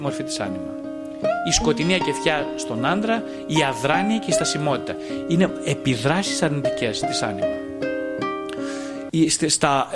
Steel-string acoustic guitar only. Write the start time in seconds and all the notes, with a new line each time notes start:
0.06 D#3 D#4
0.45 C#4
0.84 D#4
1.22 G3
1.60 A#3
1.81 C#4
2.01 G4
2.38 D#3 D#4
2.77 C#4
3.16 D#4
3.55 G3
3.92 C#4
4.31 G4
4.70 D#3 D#4
5.09 C#4
5.48 D#4
5.86 G3
6.26 C#4
6.64 G4
7.02 D#3 D#4
7.42 C#4
7.81 D#4
8.18 G3
8.57 C#4
8.95 D#4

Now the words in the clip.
μορφή της άνοιμα. Η σκοτεινή ακεφιά στον άντρα, η αδράνεια και η στασιμότητα. Είναι επιδράσεις αρνητικές της άνοιμα. Στα,